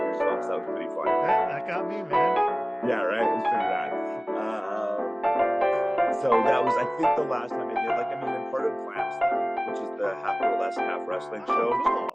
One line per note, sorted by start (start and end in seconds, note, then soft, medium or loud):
0.00 0.19 F#3 medium
0.00 0.19 A3 medium
0.00 0.19 D4 soft
0.00 0.19 E4 medium
0.00 0.19 A4 medium
0.00 0.19 B4 medium
0.00 0.19 E5 medium
0.20 0.32 D4 medium
0.20 0.32 A4 medium
0.20 0.32 B4 medium
0.20 0.32 D5 medium
0.29 0.61 B1 medium
0.29 0.61 B2 medium
0.66 0.91 F#3 medium
0.66 0.91 A3 soft
0.66 0.92 D4 soft
0.66 0.91 E4 medium
1.03 1.27 F#3 medium
1.03 1.28 A3 soft
1.03 1.28 D4 soft
1.03 1.28 E4 medium
1.03 1.27 E5 medium
1.03 1.27 F#5 medium
1.03 1.27 B5 medium
1.07 1.27 B4 medium
1.28 1.40 A4 medium
1.28 1.40 E5 medium
1.28 1.40 F#5 medium
1.28 1.40 A5 medium
1.38 1.70 B1 medium
1.74 1.99 F#3 medium
1.74 1.99 A3 soft
1.74 1.99 D4 soft
1.74 2.00 E4 medium
2.10 2.35 F#3 medium
2.10 2.35 A3 medium
2.10 2.35 D4 medium
2.10 2.35 E4 medium
2.10 2.35 B5 loud
2.14 2.35 B4 medium
2.14 2.35 E5 medium
2.14 2.35 F#5 medium
2.36 2.44 G#4 medium
2.36 2.43 G#5 loud
2.48 2.79 B1 medium
2.83 3.07 F#3 medium
2.83 3.07 A3 medium
2.83 3.07 D4 medium
2.83 3.08 E4 medium
3.18 3.43 F#3 medium
3.18 3.43 A3 medium
3.18 3.43 D4 medium
3.18 3.43 E4 medium
3.18 3.21 G#5 medium
3.23 3.43 A5 medium
3.45 3.56 G#5 loud
3.54 3.86 B1 medium
3.60 4.62 F#5 medium
3.91 4.15 F#3 medium
3.91 4.15 A3 medium
3.91 4.15 D4 medium
3.91 4.16 E4 medium
4.27 4.51 F#3 medium
4.27 4.51 A3 medium
4.27 4.52 D4 medium
4.27 4.52 E4 medium
4.63 4.94 G2 medium
4.98 5.23 A3 soft
4.98 5.23 C4 soft
4.98 5.23 F4 soft
4.98 5.23 G4 medium
5.24 5.36 A4 medium
5.24 5.36 D5 medium
5.24 5.36 F5 medium
5.24 5.36 A5 medium
5.35 5.60 A3 medium
5.35 5.59 C4 soft
5.35 5.38 F4 soft
5.35 5.60 G4 medium
5.39 5.60 F4 medium
5.39 5.60 C5 medium
5.39 5.60 D5 medium
5.39 5.60 F5 medium
5.61 5.94 G4 medium
5.61 5.93 C5 medium
5.61 5.94 D5 medium
5.61 5.93 G5 loud
5.73 6.03 D2 medium
5.98 6.06 F4 medium
5.98 6.09 C5 medium
5.98 6.09 D5 medium
5.98 6.09 F5 medium
6.07 6.31 A3 medium
6.07 6.32 C4 soft
6.07 6.32 F4 soft
6.07 6.32 G4 medium
6.32 6.44 C5 medium
6.32 6.44 G5 medium
6.32 6.44 A5 medium
6.32 6.44 C6 loud
6.43 6.68 A3 medium
6.43 6.68 C4 soft
6.43 6.68 F4 medium
6.43 6.68 G4 medium
6.43 6.67 A4 medium
6.43 6.67 D5 medium
6.43 6.67 F5 medium
6.43 6.67 A5 medium
6.67 7.00 B4 medium
6.67 7.00 B5 loud
6.81 7.11 D2 medium
7.03 7.11 A4 medium
7.03 7.11 D5 medium
7.03 7.11 F5 medium
7.03 7.11 A5 loud
7.16 7.40 A3 medium
7.16 7.40 C4 soft
7.16 7.40 F4 soft
7.16 7.40 G4 medium
7.50 7.75 A3 medium
7.50 7.75 C4 medium
7.50 7.75 F4 medium
7.50 7.76 G4 medium
7.76 7.88 G5 medium
7.87 8.18 D2 medium
7.87 8.22 F5 medium
8.22 8.47 A3 medium
8.22 8.47 C4 soft
8.22 8.47 F4 soft
8.22 8.47 G4 medium
8.27 8.48 G5 medium
8.58 8.83 A3 medium
8.58 8.83 C4 soft
8.58 8.83 F4 soft
8.58 8.84 G4 medium
8.95 9.27 D2 medium
8.95 9.19 G5 medium
9.21 9.54 F5 medium
9.31 9.56 A3 medium
9.31 9.56 C4 soft
9.31 9.56 F4 soft
9.31 9.56 G4 medium
9.57 9.68 G5 medium
9.68 9.92 A3 medium
9.68 9.92 C4 soft
9.68 9.92 F4 soft
9.68 9.92 G4 medium
10.04 10.35 D2 medium
10.27 10.40 G5 medium
10.40 10.64 A3 medium
10.40 10.64 C4 soft
10.40 10.65 F4 medium
10.40 10.65 G4 medium
10.40 10.75 F5 medium
10.76 11.00 A3 medium
10.76 11.00 C4 medium
10.76 11.00 F4 medium
10.76 11.01 G4 medium
10.76 10.91 G5 medium
11.11 11.42 D2 medium
11.48 11.72 A3 medium
11.48 11.72 C4 soft
11.48 11.72 F4 soft
11.48 11.72 G4 medium
11.48 11.71 D6 medium
11.72 11.84 B5 medium
11.84 12.08 A3 medium
11.84 12.09 C4 medium
11.84 12.09 F4 medium
11.84 12.09 G4 medium
11.84 12.07 C6 loud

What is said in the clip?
goosebumps. That was pretty fun. That, that got me, man. Yeah, right. It was pretty rad. Um, so that was, I think, the last time I did. Like, I mean, I'm part of Glam Slam, which is the half burlesque, half wrestling Oh, show. cool.